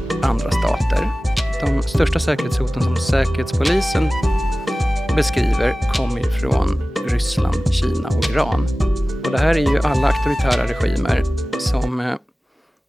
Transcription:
Already playing: A4, impact
0.10 E3 G3 D4 F#4 B4, cross-stick, high agogo, shaker
0.23 kick, low woodblock, shaker
0.39 D5, shaker
0.52 A1 C3 E3 A3 C4 G4 B5, cross-stick, high agogo, shaker
0.67 C5 A5, shaker
0.74 G5
0.80 A1 A5, kick, shaker
0.96 A4, high agogo, shaker
1.25 G1 C5 G5, shaker
1.37 E5, kick, clap, high agogo, shaker
1.53 B4, shaker
1.66 A1 A4, cross-stick, shaker
1.82 shaker
1.94 D2 E3 G3 C4 D4 E4 G4, kick, high agogo, shaker
2.10 shaker
2.23 A4, shaker
2.38 E3 C4 D4 G4 B4, cross-stick, high agogo, shaker
2.51 kick, low woodblock, shaker
2.67 C5, shaker
2.80 E2 E3 C4 D4 G4, high agogo, shaker
2.96 B4, cross-stick, shaker
3.09 E2, kick, shaker
3.25 G4, high agogo, shaker
3.53 D2 B4, shaker
3.66 G5, kick, cross-stick, clap, high agogo, shaker
3.82 shaker
3.95 B1 C5, cross-stick, shaker
4.11 B5, shaker
4.23 E1 F#3 D4 E4 G4 A5, kick, high agogo, shaker
4.39 shaker
4.52 A4, shaker
4.67 F#3 D4 E4 G4 B4 G5, cross-stick, high agogo, shaker
4.80 kick, low woodblock, shaker
4.96 D5, shaker
5.09 A1 C3 G3 A3 C4 E4 G4 A4 G5, cross-stick, high agogo, shaker
5.24 C5, shaker
5.37 A1, kick, shaker
5.53 A4, high agogo, shaker
5.82 G1 C5, shaker
5.94 kick, clap, high agogo, shaker
6.10 B4, shaker
6.23 A1 A4, cross-stick, shaker
6.39 shaker
6.51 D2 C3 G3 D4 E4 G4 C5, kick, high agogo, shaker
6.67 shaker
6.81 A4
6.96 G3 D4 E4 B4 C5, cross-stick, high agogo, shaker
7.09 kick, low woodblock, shaker
7.24 C5, shaker
7.37 E2 G3 D4 E4 C5, kick, high agogo
7.53 B4, cross-stick, shaker
7.66 E2, kick, shaker
7.82 G4, high agogo, shaker
7.95 shaker
8.10 D2 B4, shaker
8.23 kick, cross-stick, clap, high agogo, shaker
8.39 shaker
8.52 B1 C5, cross-stick
8.68 shaker
8.80 E1 G3 E4 F#4 G4 D5, kick, high agogo, shaker
8.96 shaker
9.09 A4, shaker
9.24 G3 E4 F#4 B4 D5, cross-stick, high agogo, shaker
9.37 kick, low woodblock, shaker
9.53 D5, shaker
9.66 A1 C3 A3 E4 G4 C5 B5, cross-stick, high agogo, shaker
9.82 C5 A5, shaker
9.95 A1, kick, shaker
10.10 A4, high agogo, shaker
10.39 G1 C5 G5, shaker
10.51 E5, kick, clap, high agogo, shaker
10.67 B4, shaker
10.80 A1 A4, cross-stick, shaker
10.96 shaker
11.09 D2 G3 C4 E4 G4 D5, kick, high agogo, shaker
11.24 shaker
11.38 A4, shaker
11.53 C4 E4 G4 B4 D5, cross-stick, high agogo, shaker
11.66 kick, low woodblock, shaker
11.82 C5, shaker

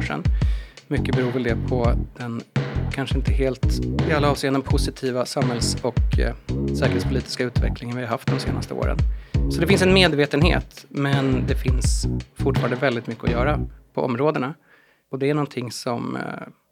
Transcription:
0.06 closed hi-hat
0.25 kick, closed hi-hat
0.41 kick, closed hi-hat
0.77 closed hi-hat
0.97 F#1, closed hi-hat
1.13 snare, closed hi-hat
1.49 F#1, closed hi-hat
1.68 closed hi-hat
1.84 E1, kick, closed hi-hat
2.20 closed hi-hat
2.39 closed hi-hat
2.56 snare, closed hi-hat
2.75 E1, closed hi-hat
2.91 closed hi-hat
3.11 kick, closed hi-hat
3.27 kick, closed hi-hat
3.63 B1, kick, closed hi-hat
3.82 closed hi-hat
3.99 E2, snare, closed hi-hat
4.18 B1
4.35 closed hi-hat
4.54 closed hi-hat
4.70 F#1, kick, closed hi-hat
5.06 closed hi-hat
5.25 closed hi-hat
5.42 snare, closed hi-hat
5.61 F#1, closed hi-hat
5.77 closed hi-hat
5.97 kick, closed hi-hat
6.13 kick, closed hi-hat
6.49 C#2, closed hi-hat
6.68 closed hi-hat
6.85 F#2, snare, closed hi-hat
7.04 C#2
7.20 closed hi-hat
7.40 closed hi-hat
7.56 F#1, kick, closed hi-hat
7.92 closed hi-hat
8.11 closed hi-hat
8.28 snare, closed hi-hat
8.47 F#1, closed hi-hat
8.63 closed hi-hat
8.82 kick, closed hi-hat
8.99 kick, closed hi-hat
9.34 C#2, kick, closed hi-hat
9.54 closed hi-hat
9.70 F#2, snare, closed hi-hat
9.89 C#2
10.06 closed hi-hat
10.25 closed hi-hat
10.42 B1, kick, closed hi-hat
10.61 closed hi-hat
10.77 closed hi-hat
10.97 closed hi-hat
11.13 snare, closed hi-hat
11.32 B1, closed hi-hat
11.49 kick, closed hi-hat
11.68 kick, closed hi-hat
11.84 kick, closed hi-hat
12.03 B1, closed hi-hat
12.20 closed hi-hat
12.39 B1, closed hi-hat
12.56 snare, closed hi-hat
12.75 closed hi-hat
12.92 closed hi-hat
13.11 closed hi-hat
13.27 B1, snare, floor tom

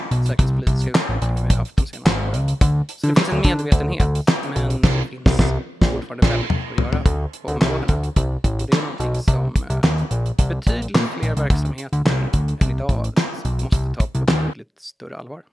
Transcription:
0.11 B1, closed hi-hat
0.26 closed hi-hat
0.39 C2, kick, closed hi-hat
0.67 C2, kick, closed hi-hat
0.82 closed hi-hat
0.95 snare, clap
1.09 A1
1.22 A#1, closed hi-hat
1.37 closed hi-hat
1.50 kick, closed hi-hat
1.65 closed hi-hat
1.78 kick, closed hi-hat
1.93 closed hi-hat
2.05 G#1, snare, clap
2.33 C#2, closed hi-hat
2.48 closed hi-hat
2.61 D2, kick, closed hi-hat
2.89 closed hi-hat
3.04 D3, closed hi-hat
3.17 snare, clap
3.31 D2, closed hi-hat
3.44 D3, kick, closed hi-hat
3.59 closed hi-hat
3.72 D2, kick, closed hi-hat
4.00 D2, kick, closed hi-hat
4.15 closed hi-hat
4.28 snare, clap
4.43 closed hi-hat
4.56 B1, closed hi-hat
4.70 closed hi-hat
4.83 C2, kick, snare, crash
5.26 C2, kick, snare
5.39 C2, kick, snare
5.82 A#1, kick, snare
6.22 A#1, kick, snare, crash
6.50 mid tom
6.78 floor tom
6.93 floor tom
7.06 D2, kick, closed hi-hat
7.33 closed hi-hat
7.48 D2, closed hi-hat
7.61 C2, snare, clap
7.88 D2, kick, closed hi-hat
8.03 closed hi-hat
8.16 C2, kick, closed hi-hat
8.44 A1, kick, closed hi-hat
8.59 closed hi-hat
8.72 snare, clap
9.00 B1, closed hi-hat
9.14 closed hi-hat
9.28 C2, kick, closed hi-hat
9.56 kick, closed hi-hat
9.70 C2, closed hi-hat
9.83 D#2, snare, clap
9.98 closed hi-hat
10.11 A#1, closed hi-hat
10.26 closed hi-hat
10.39 C2, kick, closed hi-hat
10.67 A#1, kick, closed hi-hat
10.82 closed hi-hat
10.94 A#2, snare, clap
11.22 A#1, closed hi-hat
11.37 C#2, closed hi-hat
11.50 D2, kick, closed hi-hat
11.65 closed hi-hat
11.78 closed hi-hat
11.93 D2, closed hi-hat
12.05 C2, snare, clap
12.33 D2, kick, closed hi-hat
12.48 closed hi-hat
12.61 C2, kick, closed hi-hat
12.89 A1, kick, closed hi-hat
13.04 closed hi-hat
13.17 snare, clap
13.45 B1, closed hi-hat
13.59 closed hi-hat
13.72 C2, kick, closed hi-hat
14.00 kick, closed hi-hat
14.15 C2, closed hi-hat
14.28 D#2, snare, clap

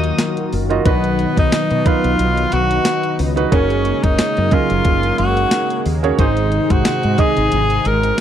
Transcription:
Already playing: D#2 D#3 F#3 A#3 D#4 F4 F#4 A#4 D#5 F5
0.04 closed hi-hat
0.18 snare, closed hi-hat, tambourine
0.37 closed hi-hat
0.53 F#1, open hi-hat
0.69 A#3 D#4 F4 F#4 D#5, closed hi-hat
0.85 B1 B2 F#3 B3 D4 D#4 F#4 B4 D#5, kick, closed hi-hat
0.91 D#4
1.04 closed hi-hat
1.19 closed hi-hat
1.37 B1 D#4, kick, closed hi-hat
1.52 snare, closed hi-hat, tambourine
1.71 B2, closed hi-hat
1.85 F#3 D#4 F4 B4, kick, closed hi-hat
2.04 B1, closed hi-hat
2.19 B1, closed hi-hat
2.37 closed hi-hat
2.52 B1 F#4, closed hi-hat
2.71 closed hi-hat
2.85 snare, closed hi-hat, tambourine
3.03 closed hi-hat
3.19 C#2, open hi-hat
3.36 D#4 F#4 B4, closed hi-hat
3.51 F#1 C#3 G#3 A#3 C#4 F#4 G#4 A#4 C#5, kick, closed hi-hat
3.70 closed hi-hat
3.85 closed hi-hat
4.03 F#1 D#4, kick, closed hi-hat
4.19 muted fretless electric bass stroke, snare, closed hi-hat, tambourine
4.37 F#2, closed hi-hat
4.51 F#3 A#3 C#4 F4 G#4 D#5, kick, closed hi-hat
4.70 F#1, closed hi-hat
4.85 F#1, kick, closed hi-hat
5.03 closed hi-hat
5.18 F#1 F#4, closed hi-hat
5.37 closed hi-hat
5.51 snare, closed hi-hat, tambourine
5.70 closed hi-hat
5.86 D#2, open hi-hat
6.03 A#3 C#4 F#4 G#4 C#5, closed hi-hat
6.18 G#1 G#2 C3 D#3 D#4 G#4 C5, kick, closed hi-hat
6.37 closed hi-hat
6.52 closed hi-hat
6.70 G#1 F#4, kick, closed hi-hat
6.85 snare, closed hi-hat, tambourine
7.03 G#2, closed hi-hat
7.18 D#4 G#4 D#5, kick, closed hi-hat
7.37 G#1, closed hi-hat
7.52 G#1, closed hi-hat
7.70 closed hi-hat
7.85 G#1 A#4, closed hi-hat
8.03 closed hi-hat

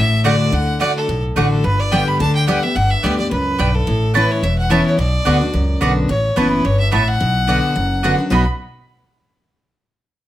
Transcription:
Already playing: A1 A2 E5
0.24 D3 A3 D4 F#4 D5 F#5
0.52 D2 D3 F#5
0.80 D3 A3 D4 F#4 D5 F#5
0.97 A4
1.08 B1 A2
1.36 A1 D3 A3 D4 F#4 D5 F#5
1.52 A4
1.64 G1 G2 B4
1.80 D5
1.91 D3 G3 B3 G4 D5 G5
2.08 B5
2.20 D2 D3 A5
2.35 G5
2.47 D3 G3 B3 G4 D5 F#5 G5
2.63 B3 G4 E5
2.75 G1 G2 F#5
2.90 E5
3.03 D2 D3 G3 B3 G4 D5 G5
3.18 B3 G4 D5
3.31 C#2 F#2 B4
3.58 B1 G2 B3 G4 D5 G5
3.74 A4
3.87 A1 A2
4.14 E3 B3 C#4 E4 B4 C#5 A5
4.31 C#5
4.43 E1 E2 E5
4.58 F#5
4.70 E3 B3 C#4 E4 C#5 E5 A5
4.86 C#5
4.98 B1 B2 D5
5.25 D2 D3 B3 D4 F#4 D5 F#5
5.41 D4 F#4
5.53 C#2 F#2
5.81 B1 D3 B3 D4 F#4 D5 F#5
6.09 A1 A2 C#5
6.36 F#1 E3 B3 C#4 E4 B4 C#5 A5
6.65 G1 G2 C#5
6.80 E5
6.92 A1 A2 B3 E4 C#5 E5 A5
7.08 F#5
7.21 B1 B2
7.47 D3 B3 D4 F#4 D5 F#5
7.76 F#1 F#2
8.03 D3 B3 D4 F#4 D5 F#5
8.18 D4 F#4
8.30 B1 B2 F#3 B3 D#4 F#4 D#5 B5

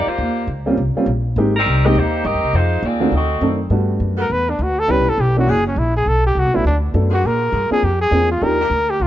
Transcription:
0.07 A#3 F4 G4 C5, muted upright bass stroke
0.18 D#2
0.47 C#2
0.66 G3 A#3 C4 C#4 F4
0.77 C2
0.95 G3 A#3 C4 C#4 F4, muted upright bass stroke
1.06 A#1
1.36 G#1 G#3 A#3 C4 D#4 G4
1.57 G3 C4 D#4 A#4
1.66 C2
1.85 G#3 A#3 C4 D#4 G4 A#4 D#5
1.95 D#2 A#3 D#4 G4 C5
2.25 G2 C4 G4 A#4 D#5
2.34 D#2
2.43 C2
2.53 F2 G#3 D#4 F4 C5
2.83 D#2 C4 F4 G#4 D5
3.00 D#3 A3 C4 D4 F#4
3.12 D2 C4 F#4 D#5
3.16 A4
3.41 F#2 D#3 A3 C4 D4 A4
3.70 G2 G3 A3 B3 D4 F#4
4.00 F#2
4.17 G3 B3 F#4 A4 A#4
4.30 E2 B4
4.50 D4
4.59 D2
4.63 F#4
4.79 A4
4.88 C#2 G3 B3 C#4 E4 G4 B4
4.99 B1
5.08 G1 A4
5.18 B1 G4
5.36 E3 A#3 C#4 D4 E4 F#4
5.46 F#1 F#3 D4 E4 F#4 G#4
5.67 C#4
5.76 A#1 E4
5.97 G#4
6.06 B1 A4
6.26 G4
6.35 C2
6.39 F#4
6.45 B1
6.54 A1 F#3 A3 B3 D4 E4 F#4
6.64 D2 D4
6.94 F#2 F#3 A3 B3 D4 A4
7.10 F3 A#3 D4 F#4 G#4
7.24 A#2 A#4
7.51 G2 F3 A#3 D4 G#4
7.70 F3 A#3 C4 D4 G#4, muted upright bass stroke
7.83 F2 G4
8.01 G#4
8.11 E2 F3 A#3 C4 D4 G#4
8.31 F4
8.42 D#2 F3 A#3 D4 D#4 G4 A#4
8.61 D#3 A#3 D4 G4
8.70 D2
8.90 G4
9.00 C2 F4

